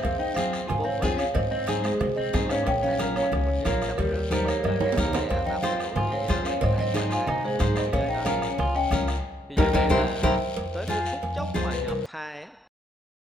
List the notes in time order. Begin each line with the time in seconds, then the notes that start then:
0.02 F2 C4 C5 F5, bombo low, bombo rim, cowbell, long guiro
0.19 D#4 D#5 G5
0.35 C4 F4 G#4 C5 F5, bombo rim, cowbell, high conga, short guiro
0.53 bombo rim, short guiro
0.67 G#2 F4 F5 G#5, bombo rim, cowbell, low conga, long guiro
0.84 C4 C#5 F5
1.02 F2 C4 F4 G#4, bombo low, bombo rim, cowbell, high conga, short guiro
1.17 C#4 C#5 F5, bombo rim, short guiro
1.34 G#2 C4 C5 D#5, bombo low, bombo rim, cowbell, low conga, long guiro
1.51 C4 C5 D#5
1.67 C4 D#4 G#4, bombo rim, cowbell, high conga, short guiro
1.83 G#3 G#4 C5, bombo rim, short guiro
2.00 C3 G#3 G#4 C5, bombo rim, cowbell, low conga, long guiro
2.16 C4 C5 D#5
2.33 G#2 C4 D#4 G#4, bombo low, bombo rim, cowbell, high conga, low timbale, short guiro
2.49 C#4 C#5 F5, bombo rim, short guiro
2.66 A#1 C#4 C#5 G5, bombo low, bombo rim, cowbell, long guiro
2.82 C#4 C#5 F5, high conga
2.98 C#4 F4 A#4, bombo rim, cowbell, high conga, short guiro
3.16 C#4 C#5 F5, bombo rim, short guiro
3.32 C#2, bombo rim, cowbell, low conga, long guiro
3.65 A#1 A#3 C#4 F4 A#4 C#5, bombo low, bombo rim, cowbell, high conga, low timbale, short guiro
3.82 bombo rim, short guiro
3.97 D#2 G3 G4 A#4, bombo low, bombo rim, cowbell, low conga, long guiro
4.30 G3 D#4 G4 A#4 C5, bombo rim, cowbell, high conga, short guiro
4.46 A#3 A#4 C#5, bombo rim, short guiro
4.63 G2 A#3 A#4 D#5, bombo rim, cowbell, high conga, long guiro
4.80 A#3 A#4 C#5, high conga, high timbale
4.92 low timbale
4.96 D#2 D#4 G4 A#4, bombo low, bombo rim, cowbell, low conga, short guiro
5.04 low timbale
5.12 C4 C5 D#5, bombo rim, low conga, low timbale, short guiro
5.29 F2 C4 C5 F5, bombo low, bombo rim, cowbell, long guiro
5.46 D#4 D#5 G5, high conga
5.62 C4 F4 G#4 C5 F5, bombo rim, cowbell, high conga, short guiro
5.80 bombo rim, short guiro
5.96 G#2 F4 F5 G#5, bombo rim, cowbell, low conga, long guiro
6.12 C4 C#5 F5
6.28 F2 F4 G#4 C5, bombo low, bombo rim, cowbell, high conga, short guiro
6.45 C#4 C#5 F5, bombo rim, short guiro
6.61 G#2 C4 C5 D#5, bombo low, bombo rim, cowbell, low conga, long guiro
6.78 C4 C5 D#5, high conga
6.94 D#4 G#4 C5, bombo rim, cowbell, high conga, short guiro
7.10 F4 F5 G#5, bombo rim, short guiro
7.27 C3 D#4 D#5 G#5, bombo rim, cowbell, low conga, long guiro
7.44 G#3 G#4 C5
7.59 G#2 D#4 G#4 C5, bombo low, bombo rim, cowbell, high conga, low conga, short guiro
7.75 C4 C5 D#5, bombo rim, short guiro
7.92 A#1 C#4 C#5 F5, bombo low, bombo rim, cowbell, long guiro
8.08 D#4 D#5 G5
8.25 C#4 F4 A#4 C#5 F5, bombo rim, cowbell, high conga, short guiro
8.42 bombo rim, short guiro
8.58 C#2 F4 F5 G#5, bombo rim, cowbell, low conga, long guiro
8.75 C#4 D#5 G5
8.91 C#2 C#4 F4 A#4, bombo low, bombo rim, cowbell, high conga, short guiro
9.08 bombo rim, short guiro
9.57 D#2 G3 A#3 D#4 G4 A#4 D#5 G5, bombo low, high conga, high timbale, long guiro
9.73 D#2 G3 A#3 D#4 G4 A#4 D#5 G5, bombo low, high conga, high timbale, long guiro
9.89 C2 A#3 C4 E4 G4 A#4 C5 E5 G5, bombo low, high conga, high timbale, long guiro
10.23 C2 A#3 C4 E4 G4 A#4 C5 E5 G5, bombo low, high conga, high timbale
10.55 F2, cowbell, high conga, long guiro
10.88 F4 G#4 C5 G#5, cowbell, high conga, short guiro
11.05 F5, short guiro
11.22 F2 G#5, cowbell, high conga, long guiro
11.38 D#5, high conga
11.54 C#2 F4 G#4 C5, cowbell, high conga, low timbale, short guiro
11.71 B4, short guiro
11.87 C2 A#4, cowbell, high conga, long guiro